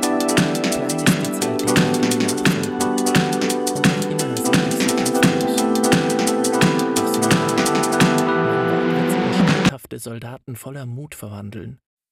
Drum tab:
HH |x-x-x-x-x-x-x-x-|x-x-x-x-x-x-x-x-|x-x-x-x-x-x-x-x-|x-x-x-x-x-x-x-x-|
SH |x--xx-x-x-xxx---|x--xx-x-x-xxx---|x-xxx-x-x-xxx---|x--xx-x-x-xxx---|
SD |----o--o----o---|----o--o-o--o---|----o--o----o---|----o--o-o--o---|
T1 |----------------|----------------|----------------|----------------|

HH |x-x-x-x-x-x-x-x-|x-x-x-x-x-x-x-x-|----------------|
SH |x--xx-x-x-xxx---|x--xx-x-x-xxx---|----------------|
SD |----o--o----o---|----o--o-o--o---|-------------o-o|
T1 |----------------|----------------|------------o---|